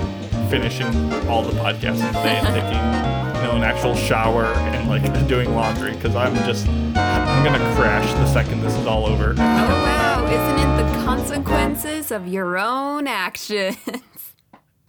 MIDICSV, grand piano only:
0, 0, Header, 1, 2, 480
1, 0, Start_track
1, 0, Key_signature, -5, "minor"
1, 0, Tempo, 301508
1, 987, Time_signature, 4, 2, 24, 8
1, 22517, End_track
2, 0, Start_track
2, 0, Title_t, "Grand piano"
2, 0, Program_c, 0, 0
2, 810, Note_on_c, 0, 55, 66
2, 817, Note_on_c, 0, 60, 59
2, 822, Note_on_c, 0, 62, 56
2, 826, Note_on_c, 0, 63, 57
2, 838, Note_on_c, 0, 70, 69
2, 972, Note_off_c, 0, 55, 0
2, 975, Note_off_c, 0, 60, 0
2, 978, Note_off_c, 0, 62, 0
2, 980, Note_off_c, 0, 63, 0
2, 985, Note_off_c, 0, 70, 0
2, 1775, Note_on_c, 0, 55, 63
2, 1780, Note_on_c, 0, 60, 58
2, 1784, Note_on_c, 0, 62, 61
2, 1793, Note_on_c, 0, 63, 61
2, 1798, Note_on_c, 0, 69, 72
2, 2397, Note_off_c, 0, 55, 0
2, 2399, Note_off_c, 0, 60, 0
2, 2401, Note_off_c, 0, 62, 0
2, 2406, Note_off_c, 0, 63, 0
2, 2408, Note_off_c, 0, 69, 0
2, 4642, Note_on_c, 0, 54, 63
2, 4646, Note_on_c, 0, 58, 58
2, 4653, Note_on_c, 0, 60, 54
2, 4656, Note_on_c, 0, 63, 55
2, 4661, Note_on_c, 0, 66, 68
2, 4810, Note_off_c, 0, 54, 0
2, 4811, Note_off_c, 0, 58, 0
2, 4815, Note_off_c, 0, 60, 0
2, 4817, Note_off_c, 0, 63, 0
2, 4819, Note_off_c, 0, 66, 0
2, 6074, Note_on_c, 0, 57, 62
2, 6084, Note_on_c, 0, 59, 59
2, 6094, Note_on_c, 0, 61, 59
2, 6095, Note_on_c, 0, 63, 60
2, 6096, Note_on_c, 0, 66, 70
2, 6246, Note_off_c, 0, 57, 0
2, 6252, Note_off_c, 0, 59, 0
2, 6257, Note_off_c, 0, 61, 0
2, 6257, Note_off_c, 0, 63, 0
2, 6258, Note_off_c, 0, 66, 0
2, 6750, Note_on_c, 0, 56, 58
2, 6755, Note_on_c, 0, 60, 59
2, 6761, Note_on_c, 0, 61, 58
2, 6769, Note_on_c, 0, 65, 74
2, 6770, Note_on_c, 0, 63, 58
2, 7019, Note_off_c, 0, 56, 0
2, 7021, Note_off_c, 0, 60, 0
2, 7025, Note_off_c, 0, 61, 0
2, 7029, Note_off_c, 0, 63, 0
2, 7029, Note_off_c, 0, 65, 0
2, 8002, Note_on_c, 0, 56, 73
2, 8009, Note_on_c, 0, 60, 68
2, 8014, Note_on_c, 0, 61, 63
2, 8016, Note_on_c, 0, 63, 67
2, 8025, Note_on_c, 0, 65, 82
2, 8172, Note_off_c, 0, 56, 0
2, 8175, Note_off_c, 0, 60, 0
2, 8177, Note_off_c, 0, 61, 0
2, 8179, Note_off_c, 0, 63, 0
2, 8183, Note_off_c, 0, 65, 0
2, 8674, Note_on_c, 0, 56, 62
2, 8681, Note_on_c, 0, 60, 60
2, 8687, Note_on_c, 0, 62, 55
2, 8688, Note_on_c, 0, 65, 58
2, 8698, Note_on_c, 0, 68, 70
2, 8942, Note_off_c, 0, 56, 0
2, 8946, Note_off_c, 0, 60, 0
2, 8948, Note_off_c, 0, 62, 0
2, 8949, Note_off_c, 0, 65, 0
2, 8954, Note_off_c, 0, 68, 0
2, 9932, Note_on_c, 0, 59, 64
2, 9934, Note_on_c, 0, 55, 64
2, 9945, Note_on_c, 0, 62, 58
2, 9945, Note_on_c, 0, 65, 61
2, 9954, Note_on_c, 0, 68, 68
2, 10097, Note_off_c, 0, 59, 0
2, 10098, Note_off_c, 0, 55, 0
2, 10104, Note_off_c, 0, 62, 0
2, 10104, Note_off_c, 0, 65, 0
2, 10108, Note_off_c, 0, 68, 0
2, 11371, Note_on_c, 0, 58, 72
2, 11382, Note_on_c, 0, 60, 67
2, 11382, Note_on_c, 0, 63, 63
2, 11390, Note_on_c, 0, 66, 68
2, 11396, Note_on_c, 0, 70, 74
2, 11998, Note_off_c, 0, 58, 0
2, 12004, Note_off_c, 0, 60, 0
2, 12004, Note_off_c, 0, 63, 0
2, 12008, Note_off_c, 0, 66, 0
2, 12011, Note_off_c, 0, 70, 0
2, 13770, Note_on_c, 0, 59, 78
2, 13776, Note_on_c, 0, 61, 68
2, 13777, Note_on_c, 0, 63, 67
2, 13781, Note_on_c, 0, 66, 70
2, 13788, Note_on_c, 0, 69, 77
2, 13936, Note_off_c, 0, 59, 0
2, 13939, Note_off_c, 0, 61, 0
2, 13939, Note_off_c, 0, 63, 0
2, 13941, Note_off_c, 0, 66, 0
2, 13944, Note_off_c, 0, 69, 0
2, 15693, Note_on_c, 0, 60, 60
2, 15695, Note_on_c, 0, 58, 64
2, 15702, Note_on_c, 0, 66, 60
2, 15705, Note_on_c, 0, 63, 58
2, 15711, Note_on_c, 0, 70, 72
2, 15856, Note_off_c, 0, 60, 0
2, 15857, Note_off_c, 0, 58, 0
2, 15861, Note_off_c, 0, 66, 0
2, 15862, Note_off_c, 0, 63, 0
2, 15865, Note_off_c, 0, 70, 0
2, 17617, Note_on_c, 0, 57, 67
2, 17624, Note_on_c, 0, 61, 60
2, 17631, Note_on_c, 0, 63, 61
2, 17639, Note_on_c, 0, 71, 72
2, 17640, Note_on_c, 0, 66, 60
2, 17777, Note_off_c, 0, 57, 0
2, 17781, Note_off_c, 0, 61, 0
2, 17784, Note_off_c, 0, 63, 0
2, 17788, Note_off_c, 0, 71, 0
2, 17789, Note_off_c, 0, 66, 0
2, 18273, Note_on_c, 0, 56, 65
2, 18276, Note_on_c, 0, 61, 62
2, 18280, Note_on_c, 0, 63, 64
2, 18288, Note_on_c, 0, 65, 60
2, 18292, Note_on_c, 0, 72, 72
2, 18538, Note_off_c, 0, 56, 0
2, 18540, Note_off_c, 0, 61, 0
2, 18542, Note_off_c, 0, 63, 0
2, 18546, Note_off_c, 0, 65, 0
2, 18548, Note_off_c, 0, 72, 0
2, 22517, End_track
0, 0, End_of_file